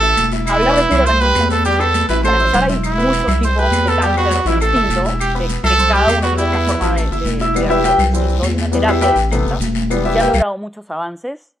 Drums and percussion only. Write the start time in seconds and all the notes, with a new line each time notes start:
0.03 high conga, maracas
0.17 high conga, short guiro, maracas
0.32 short guiro, maracas
0.46 high conga, long guiro, claves, maracas
0.61 high conga, maracas
0.76 high conga, short guiro, maracas
0.91 high conga, low conga, short guiro, claves, maracas
1.06 high conga, low conga, long guiro, maracas
1.21 high conga, maracas
1.35 high conga, short guiro, claves, maracas
1.50 high conga, short guiro, maracas
1.65 high conga, long guiro, maracas
1.80 high conga, claves, maracas
1.94 high conga, short guiro, maracas
2.09 high conga, short guiro, maracas
2.23 high conga, long guiro, claves, maracas
2.40 maracas
2.54 low conga, short guiro, maracas
2.69 low conga, short guiro, maracas
2.84 high conga, long guiro, claves, maracas
2.99 high conga, maracas
3.13 high conga, short guiro, maracas
3.28 high conga, low conga, short guiro, claves, maracas
3.43 high conga, long guiro, maracas
3.57 high conga, maracas
3.71 high conga, short guiro, claves, maracas
3.87 short guiro, maracas
4.01 high conga, long guiro, maracas
4.16 high conga, claves, maracas
4.31 high conga, short guiro, maracas
4.46 high conga, short guiro, maracas
4.60 high conga, long guiro, claves, maracas
4.75 high conga, maracas
4.89 high conga, short guiro, maracas
5.05 short guiro, maracas
5.18 high conga, long guiro, claves, maracas
5.34 high conga, maracas
5.49 high conga, short guiro, maracas
5.63 high conga, low conga, short guiro, claves, maracas
5.78 high conga, low conga, maracas
5.95 maracas
6.07 high conga, short guiro, claves, maracas
6.22 short guiro, maracas
6.37 high conga, long guiro, maracas
6.53 high conga, claves, maracas
6.67 high conga, short guiro, maracas
6.81 high conga, short guiro, maracas
6.95 high conga, long guiro, claves, maracas
7.10 high conga, maracas
7.25 high conga, short guiro, maracas
7.40 short guiro, maracas
7.54 high conga, long guiro, claves, maracas
7.69 high conga, maracas
7.84 high conga, short guiro, maracas
7.99 high conga, low conga, short guiro, claves, maracas
8.13 high conga, low conga, long guiro, maracas
8.29 maracas
8.42 high conga, short guiro, claves, maracas
8.57 high conga, short guiro, maracas
8.72 long guiro, maracas
8.86 high conga, claves, maracas
9.01 high conga, short guiro, maracas
9.16 high conga, short guiro, maracas
9.31 high conga, long guiro, claves, maracas
9.46 high conga, maracas
9.60 high conga, short guiro, maracas
9.75 high conga, short guiro, maracas
9.90 long guiro, claves, maracas
10.05 high conga, maracas
10.19 high conga, short guiro, maracas
10.34 high conga, low conga, short guiro, claves, maracas